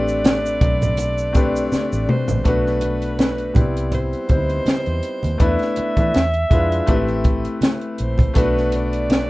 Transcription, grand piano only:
0.00 0.79 A3 loud
0.00 0.79 C4 medium
0.00 0.80 D4 medium
0.00 0.80 G4 medium
0.00 0.81 B4 loud
1.33 2.31 A3 medium
1.33 2.31 C4 medium
1.33 2.32 D4 medium
1.33 2.32 G4 medium
1.37 2.33 B4 medium
2.44 3.42 A3 medium
2.44 3.42 B3 medium
2.44 3.43 D4 medium
2.44 3.43 F#4 medium
2.48 3.44 B4 loud
3.54 4.19 G3 medium
3.54 4.20 B3 medium
3.54 4.21 C4 medium
3.54 4.21 E4 medium
3.54 4.21 B4 medium
4.27 5.25 G3 medium
4.27 5.27 C4 medium
4.27 4.37 D#4 soft
4.31 5.28 C5 medium
4.37 5.30 E4 medium
5.38 5.88 A3 medium
5.38 5.88 B3 medium
5.38 5.89 D4 medium
5.38 5.90 E4 medium
5.38 5.90 B4 loud
5.96 6.14 A3 medium
5.96 6.14 B3 medium
5.96 6.15 D4 medium
5.96 6.15 E4 medium
6.00 6.16 B4 medium
6.50 6.88 G#3 medium
6.50 6.88 D4 medium
6.50 6.87 E4 medium
6.50 6.89 F4 medium
6.50 6.89 B4 medium
6.86 8.16 A3 medium
6.86 8.17 C4 medium
6.86 8.17 E4 medium
6.86 8.18 G4 medium
6.90 8.18 B4 loud
8.34 9.29 A3 loud
8.34 9.29 B3 medium
8.34 9.29 D4 medium
8.34 9.29 F#4 medium
8.34 9.29 B4 medium

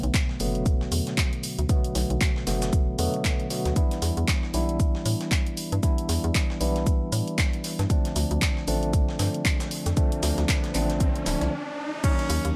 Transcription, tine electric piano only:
0.00 0.37 B2 medium
0.00 0.37 D3 medium
0.00 0.38 F#3 medium
0.00 0.38 A3 medium
0.00 0.38 B3 loud
0.40 1.67 B2 medium
0.40 1.67 D3 medium
0.40 1.67 F#3 medium
0.40 1.67 A3 medium
0.40 1.67 B3 loud
1.69 2.44 B2 medium
1.69 2.44 D3 medium
1.69 2.44 F#3 medium
1.69 2.44 A3 medium
1.69 2.45 B3 loud
2.47 2.96 B2 medium
2.47 2.96 D3 medium
2.47 2.97 F#3 medium
2.47 2.97 A3 medium
2.47 2.97 B3 medium
2.99 3.48 B2 loud
2.99 3.48 D3 medium
2.99 3.48 F#3 medium
2.99 3.48 A3 medium
2.99 3.48 B3 loud
3.50 3.74 B2 medium
3.50 3.74 D3 medium
3.50 3.74 F#3 medium
3.50 3.74 A3 medium
3.50 3.74 B3 medium
3.76 4.51 E3 medium
3.76 4.51 G3 medium
3.76 4.51 B3 medium
3.76 4.51 D4 medium
3.76 4.51 E4 loud
4.54 5.80 E3 medium
4.54 5.81 G3 medium
4.54 5.81 B3 medium
4.54 5.81 D4 medium
4.54 5.81 E4 medium
5.83 6.58 E3 medium
5.83 6.58 G3 medium
5.83 6.58 B3 medium
5.83 6.58 D4 medium
5.83 6.58 E4 loud
6.60 7.87 E3 medium
6.60 7.87 G3 medium
6.60 7.87 B3 medium
6.60 7.88 D4 medium
6.60 7.88 E4 medium
7.90 8.65 D3 medium
7.90 8.65 F3 medium
7.90 8.65 A3 medium
7.90 8.65 C4 medium
7.90 8.65 D4 loud
8.67 9.94 D3 medium
8.67 9.94 F3 medium
8.67 9.94 A3 medium
8.67 9.94 C4 medium
8.67 9.95 D4 loud
9.97 10.72 D3 medium
9.97 10.72 F3 medium
9.97 10.72 A3 medium
9.97 10.72 C4 medium
9.97 10.72 D4 loud
10.74 11.52 D3 medium
10.74 11.52 F3 medium
10.74 11.52 A3 medium
10.74 11.52 C4 medium
10.74 11.52 D4 medium
12.04 12.55 D#3 medium
12.04 12.55 F#3 medium
12.04 12.55 A#3 medium
12.04 12.55 C#4 medium
12.04 12.55 D#4 loud

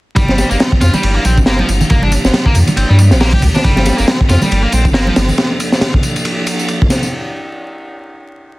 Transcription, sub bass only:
0.17 0.44 G1 loud
0.51 0.57 G1 medium
0.82 0.90 F2 medium
1.03 1.19 G1 medium
1.25 1.39 A#1 medium
1.38 1.63 G1 medium
1.69 1.84 G1 medium
1.91 2.18 G1 loud
2.24 2.30 G1 medium
2.55 2.63 F2 medium
2.77 2.85 G1 medium
2.90 3.13 G2 loud
3.12 3.37 A#1 medium
3.43 3.51 D2 medium
3.65 3.92 G1 loud
3.99 4.05 G1 medium
4.29 4.38 F2 medium
4.51 4.67 G1 medium
4.73 4.87 A#1 medium
4.85 5.11 G1 medium
5.17 5.32 G1 medium

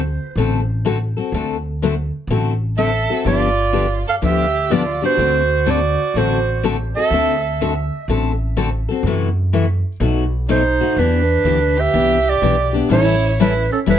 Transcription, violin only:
2.78 3.22 A4 medium
3.29 4.03 F4 medium
4.07 4.14 A4 medium
4.24 4.74 G4 medium
4.73 5.03 F4 medium
5.04 5.69 F#4 medium
5.69 6.16 F#4 medium
6.16 6.64 F#4 medium
6.96 7.56 A4 medium
10.49 11.00 D#4 medium
10.98 11.79 D4 medium
11.77 12.28 G4 medium
12.28 12.75 G4 medium
12.91 13.36 E4 medium
13.40 13.69 E4 medium
13.71 13.79 C#4 medium
13.90 13.98 E4 medium

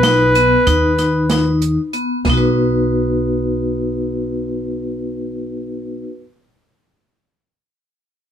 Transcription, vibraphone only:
0.04 0.28 D#4 medium
0.36 0.60 B3 medium
0.67 0.92 D#4 medium
0.99 1.23 D#4 medium
1.31 1.80 D#4 medium
1.93 2.18 B3 medium
2.25 6.02 B3 medium
2.30 6.06 D#4 medium
2.30 6.10 F#4 medium
2.37 6.14 B4 soft

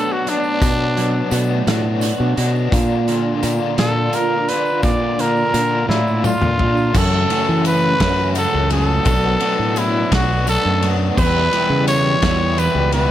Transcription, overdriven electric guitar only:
0.00 0.60 B2 medium
0.00 0.60 F#3 medium
0.00 0.27 B3 medium
0.00 0.27 D4 medium
0.00 0.25 F#4 medium
0.26 0.61 B3 medium
0.26 0.62 D4 medium
0.26 0.61 F#4 medium
0.61 1.32 B2 medium
0.61 1.31 F#3 loud
0.61 0.98 B3 medium
0.61 0.98 D4 loud
0.61 0.96 F#4 loud
0.97 1.31 B3 medium
0.97 1.33 D4 medium
0.97 1.33 F#4 medium
1.32 1.68 F#3 medium
1.32 1.67 B3 medium
1.32 1.68 D4 medium
1.32 1.66 F#4 medium
1.67 2.72 B2 medium
1.67 2.71 F#3 medium
1.67 2.38 B3 medium
1.67 2.38 D4 medium
1.67 2.36 F#4 medium
2.37 2.71 B3 medium
2.37 2.73 D4 medium
2.37 2.70 F#4 medium
2.72 3.79 A#2 medium
2.72 3.41 D3 loud
2.72 3.09 A#3 loud
2.72 3.08 D4 loud
2.72 3.07 F4 loud
3.07 3.43 A#3 medium
3.07 3.44 D4 medium
3.07 3.44 F4 medium
3.43 3.78 D3 medium
3.43 3.77 A#3 medium
3.43 3.77 D4 medium
3.43 3.76 F4 medium
3.77 4.81 A#2 medium
3.77 4.82 D3 medium
3.77 4.49 A#3 medium
3.77 4.48 D4 medium
3.77 4.47 F4 medium
4.48 4.82 A#3 medium
4.48 4.83 D4 medium
4.48 4.83 F4 medium
4.82 5.54 A#2 medium
4.82 5.53 D3 loud
4.82 5.19 A#3 loud
4.82 5.19 D4 loud
4.82 5.18 F4 loud
5.19 5.53 A#3 medium
5.19 5.54 D4 medium
5.19 5.55 F4 medium
5.54 5.89 D3 medium
5.54 5.88 A#3 medium
5.54 5.88 D4 medium
5.54 5.87 F4 medium
5.88 6.93 A#2 medium
5.88 6.93 D3 medium
5.88 6.60 A#3 medium
5.88 6.59 D4 medium
5.88 6.58 F4 loud
6.59 6.94 A#3 medium
6.59 6.93 D4 medium
6.59 6.93 F4 medium
6.93 7.28 F#2 medium
6.93 7.28 C#3 medium
6.93 7.29 F#3 medium
6.93 7.30 A3 medium
6.93 7.29 C#4 medium
6.93 7.30 F#4 medium
7.29 7.99 F#2 medium
7.29 7.99 C#3 medium
7.29 8.00 F#3 medium
7.29 8.00 A3 medium
7.29 8.00 C#4 medium
7.29 8.01 F#4 medium
8.00 8.35 F#2 medium
8.00 8.35 C#3 medium
8.00 8.36 F#3 loud
8.00 8.36 A3 medium
8.00 8.36 C#4 loud
8.00 8.38 F#4 loud
8.36 8.70 F#2 medium
8.36 8.70 C#3 medium
8.36 8.71 F#3 medium
8.36 8.71 A3 medium
8.36 8.71 C#4 medium
8.36 8.72 F#4 medium
8.71 9.04 F#2 medium
8.71 9.04 C#3 medium
8.71 9.06 F#3 medium
8.71 9.05 A3 medium
8.71 9.05 C#4 medium
8.71 9.07 F#4 medium
9.06 9.40 B2 medium
9.06 9.41 F#3 loud
9.06 9.42 B3 loud
9.06 9.41 D4 loud
9.06 9.42 F#4 medium
9.41 10.10 B2 medium
9.41 10.11 F#3 medium
9.41 10.11 B3 medium
9.41 10.11 D4 medium
9.41 10.12 F#4 medium
10.11 10.45 B2 medium
10.11 10.47 F#3 medium
10.11 10.47 B3 loud
10.11 10.47 D4 loud
10.11 10.48 F#4 loud
10.47 10.81 B2 medium
10.47 10.82 F#3 medium
10.47 10.82 B3 medium
10.47 10.82 D4 medium
10.47 10.83 F#4 loud
10.82 11.15 B2 medium
10.82 11.18 F#3 medium
10.82 11.18 B3 medium
10.82 11.15 D4 medium
10.82 11.19 F#4 medium
11.18 11.51 E2 medium
11.18 11.51 B2 medium
11.18 11.51 E3 medium
11.18 11.52 G3 loud
11.18 11.52 E4 loud
11.18 11.52 G4 medium
11.52 12.21 E2 medium
11.52 12.22 B2 medium
11.52 12.22 E3 medium
11.52 12.22 G3 medium
11.52 12.23 E4 medium
11.52 12.23 G4 loud
12.23 12.56 E2 loud
12.23 12.57 B2 medium
12.23 12.57 E3 loud
12.23 12.57 G3 loud
12.23 12.57 E4 medium
12.23 12.58 G4 loud
12.57 12.92 E2 medium
12.57 12.93 B2 medium
12.57 12.93 E3 medium
12.57 12.93 G3 medium
12.57 12.93 E4 medium
12.57 12.94 G4 medium
12.93 13.11 E2 medium
12.93 13.11 B2 medium
12.93 13.11 E3 medium
12.93 13.11 G3 medium
12.93 13.11 E4 medium
12.93 13.11 G4 medium

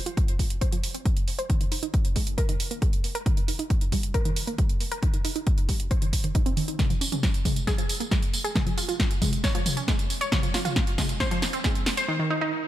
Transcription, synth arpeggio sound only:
0.06 0.09 F4 medium
0.39 0.46 G#3 medium
0.61 0.64 C5 loud
0.72 0.79 F3 medium
0.94 0.99 C4 medium
1.05 1.10 G#3 medium
1.39 1.43 C5 loud
1.50 1.54 D#3 medium
1.61 1.67 D#3 medium
1.72 1.74 D#4 medium
1.83 1.85 D#4 medium
2.16 2.22 G#3 medium
2.38 2.40 A#4 loud
2.49 2.55 D#3 medium
2.71 2.75 A#3 medium
2.82 2.86 G#3 medium
3.15 3.19 A#4 loud
3.26 3.30 D#3 medium
3.37 3.43 D#3 medium
3.48 3.51 D#4 medium
3.59 3.62 D#4 medium
3.92 3.99 G3 medium
4.14 4.17 A#4 loud
4.25 4.32 D#3 medium
4.47 4.52 A#3 medium
4.58 4.63 G3 medium
4.92 4.96 A#4 loud
5.03 5.07 D#3 medium
5.14 5.20 D#3 medium
5.25 5.27 D#4 medium
5.36 5.38 D#4 medium
5.69 5.75 G3 medium
5.91 5.93 C5 loud
6.02 6.08 D#3 medium
6.24 6.27 D#3 medium
6.35 6.39 D#4 medium
6.46 6.49 C4 loud
6.57 6.61 D#3 medium
6.68 6.74 D#4 medium
6.79 6.83 F3 medium
6.90 6.96 F3 medium
7.01 7.04 C#4 medium
7.12 7.15 C#4 medium
7.45 7.52 G#3 medium
7.67 7.70 G#4 loud
7.78 7.85 F3 medium
8.00 8.05 A#3 medium
8.11 8.16 G#3 medium
8.44 8.49 G#4 loud
8.55 8.60 F3 medium
8.66 8.73 F3 medium
8.78 8.80 F4 medium
8.89 8.91 F4 medium
9.22 9.28 G#3 medium
9.44 9.46 C#5 loud
9.55 9.61 F3 medium
9.77 9.81 C#4 medium
9.88 9.92 G#3 medium
10.21 10.25 C#5 loud
10.32 10.36 F3 medium
10.43 10.49 F3 medium
10.54 10.57 F4 medium
10.65 10.68 F4 medium
10.98 11.05 G#3 medium
11.20 11.23 C5 loud
11.31 11.38 F3 medium
11.53 11.58 C4 medium
11.64 11.69 G#3 medium
11.97 12.02 C5 loud
12.08 12.13 D#3 medium
12.19 12.26 D#3 medium
12.30 12.33 D#4 medium
12.41 12.44 D#4 medium

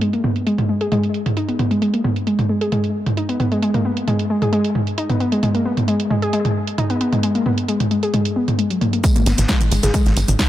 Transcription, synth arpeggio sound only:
0.01 0.11 G#3 medium
0.13 0.19 A#3 medium
0.24 0.31 B3 medium
0.47 0.51 G#3 medium
0.69 0.73 G#3 medium
0.81 0.87 G#4 medium
0.92 0.98 G#3 loud
1.37 1.41 D#4 medium
1.48 1.58 B3 medium
1.59 1.63 B3 medium
1.71 1.77 G#3 medium
1.82 1.92 G#3 medium
1.93 2.00 A#3 medium
2.04 2.11 B3 medium
2.27 2.31 G#3 medium
2.49 2.53 G#3 medium
2.61 2.67 G#4 medium
2.72 2.79 G#3 loud
3.17 3.21 D#4 medium
3.29 3.38 B3 medium
3.40 3.44 B3 medium
3.52 3.58 G#3 medium
3.62 3.72 G#3 medium
3.74 3.80 A#3 medium
3.85 3.92 B3 medium
4.07 4.11 G#3 medium
4.30 4.34 G#3 medium
4.42 4.48 G#4 medium
4.53 4.59 G#3 loud
4.98 5.02 D#4 medium
5.10 5.19 B3 medium
5.20 5.24 B3 medium
5.32 5.38 G#3 medium
5.43 5.53 G#3 medium
5.55 5.61 A#3 medium
5.65 5.72 B3 medium
5.88 5.92 G#3 medium
6.10 6.14 G#3 medium
6.22 6.28 G#4 medium
6.33 6.40 G#3 loud
6.78 6.82 D#4 medium
6.90 6.99 B3 medium
7.01 7.05 B3 medium
7.12 7.19 G#3 medium
7.23 7.33 G#3 medium
7.35 7.41 A#3 medium
7.46 7.52 B3 medium
7.68 7.72 G#3 medium
7.91 7.95 G#3 medium
8.03 8.09 G#4 medium
8.14 8.20 G#3 loud
8.36 8.46 B3 medium
8.59 8.63 G#3 medium
8.70 8.76 F#3 medium
8.81 8.88 A#3 medium
8.93 8.99 A#3 medium
9.04 9.14 G#3 medium
9.15 9.22 A#3 medium
9.26 9.33 B3 medium
9.49 9.53 G#3 medium
9.71 9.75 G#3 medium
9.83 9.89 G#4 medium
9.94 10.01 G#3 loud
10.39 10.43 D#4 medium

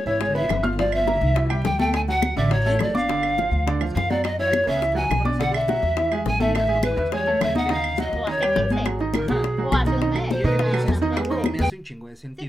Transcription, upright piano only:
0.06 0.18 E3 medium
0.06 0.18 E4 medium
0.06 0.18 E5 medium
0.20 0.32 G#3 medium
0.20 0.32 G#4 medium
0.20 0.33 G#5 medium
0.34 0.58 B3 medium
0.34 0.58 B4 medium
0.34 0.59 B5 medium
0.63 0.75 F4 medium
0.63 0.75 F5 medium
0.63 0.75 F6 medium
0.79 1.02 F3 medium
0.79 1.02 F4 medium
0.79 1.03 F5 medium
1.07 1.30 A#3 medium
1.07 1.31 A#4 medium
1.07 1.31 A#5 medium
1.35 1.47 E3 medium
1.35 1.47 E4 medium
1.35 1.47 E5 medium
1.49 1.73 G3 medium
1.49 1.73 G4 medium
1.49 1.74 G5 medium
1.79 2.02 A3 medium
1.79 2.03 A4 medium
1.79 2.03 A5 medium
2.08 2.32 F#3 medium
2.08 2.32 F#4 medium
2.08 2.32 F#5 medium
2.36 2.48 D3 medium
2.36 2.49 D4 medium
2.36 2.49 D5 medium
2.50 2.63 F#3 medium
2.50 2.63 F#4 medium
2.50 2.63 F#5 medium
2.66 2.89 A3 medium
2.66 2.89 A4 medium
2.66 2.90 A5 medium
2.94 3.06 D4 medium
2.94 3.06 D5 medium
2.94 3.06 D6 medium
3.09 3.32 D3 medium
3.09 3.33 D4 medium
3.09 3.33 D5 medium
3.38 3.61 F3 medium
3.38 3.62 F4 medium
3.38 3.62 F5 medium
3.67 3.78 D3 medium
3.67 3.79 D4 medium
3.67 3.79 D5 medium
3.81 4.04 F3 medium
3.81 4.05 F4 medium
3.81 4.05 F5 medium
4.10 4.34 F#3 medium
4.10 4.34 F#4 medium
4.10 4.34 F#5 medium
4.39 4.62 E3 medium
4.39 4.63 E4 medium
4.39 4.63 E5 medium
4.67 4.79 C#3 medium
4.67 4.79 C#4 medium
4.67 4.79 C#5 medium
4.82 4.94 E3 medium
4.82 4.94 E4 medium
4.82 4.94 E5 medium
4.95 5.19 F#3 medium
4.95 5.19 F#4 medium
4.95 5.20 F#5 medium
5.25 5.37 D4 medium
5.25 5.37 D5 medium
5.25 5.37 D6 medium
5.39 5.63 D3 medium
5.39 5.64 D4 medium
5.39 5.63 D5 medium
5.68 5.92 F#3 medium
5.68 5.92 F#4 medium
5.68 5.92 F#5 medium
5.97 6.09 E3 medium
5.97 6.09 E4 medium
5.97 6.09 E5 medium
6.12 6.35 G#3 medium
6.12 6.36 G#4 medium
6.12 6.36 G#5 medium
6.40 6.64 A3 medium
6.40 6.64 A4 medium
6.40 6.64 A5 medium
6.68 6.92 G#3 medium
6.68 6.93 G#4 medium
6.68 6.93 G#5 medium
6.96 7.09 E3 medium
6.96 7.09 E4 medium
6.96 7.09 E5 medium
7.12 7.24 G#3 medium
7.12 7.24 G#4 medium
7.12 7.25 G#5 medium
7.27 7.51 A3 medium
7.27 7.51 A4 medium
7.27 7.51 A5 medium
7.55 7.67 D#4 medium
7.55 7.68 D#5 medium
7.55 7.68 D#6 medium
7.70 7.94 D#3 medium
7.70 7.94 D#4 medium
7.70 7.94 D#5 medium
7.98 8.22 F#3 medium
7.98 8.23 F#4 medium
7.98 8.23 F#5 medium
8.28 8.40 D#3 medium
8.28 8.40 D#4 medium
8.28 8.40 D#5 medium
8.42 8.66 G3 medium
8.42 8.66 G4 medium
8.42 8.66 G5 medium
8.71 8.83 G#3 medium
8.71 8.83 G#4 medium
8.71 8.84 G#5 medium
8.87 8.98 F#3 medium
8.87 8.98 F#4 medium
8.87 8.98 G#4 medium
9.00 9.24 D#3 medium
9.00 9.24 D#4 medium
9.00 9.24 D#5 medium
9.29 9.53 F#3 medium
9.29 9.53 F#4 medium
9.29 9.53 G#4 medium
9.58 9.82 F#3 medium
9.58 9.82 F#4 medium
9.58 9.82 G#4 medium
9.87 9.99 D#3 medium
9.87 9.99 D#4 medium
9.87 9.99 D#5 medium
10.01 10.13 D#3 medium
10.01 10.13 D#4 medium
10.01 10.13 D#5 medium
10.15 10.39 F#3 medium
10.15 10.39 F#4 medium
10.15 10.39 A4 medium
10.44 10.68 D#3 medium
10.44 10.68 D#4 medium
10.44 10.69 D#5 medium
10.72 10.97 F#3 medium
10.72 10.97 F#4 medium
10.72 10.97 A4 medium
11.01 11.14 D#3 medium
11.01 11.14 D#4 medium
11.01 11.14 D#5 medium
11.16 11.28 G#3 medium
11.16 11.28 G#4 medium
11.16 11.28 B4 medium
11.30 11.55 D#3 medium
11.30 11.54 D#4 medium
11.30 11.55 D#5 medium
11.59 11.70 G#3 medium
11.59 11.70 G#4 medium
11.59 11.70 B4 medium

